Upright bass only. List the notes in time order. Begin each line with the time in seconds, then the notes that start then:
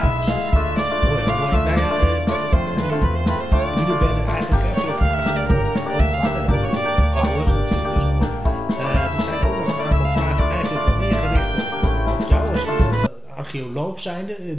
0.03 B1
0.53 D2
1.02 A1
1.52 D2
2.02 E2
2.53 F2
3.02 E2
3.52 D2
4.01 A1
4.52 G1
5.01 D2
5.50 G1
5.99 D2
6.48 G1
6.98 D2
7.47 G1
7.72 D2
7.96 C#2
8.21 A#1
8.45 A1
8.94 E2
9.43 A1
9.91 C#2
10.39 D2
10.88 A1
11.35 G1
11.83 A1
12.31 D2
12.80 A1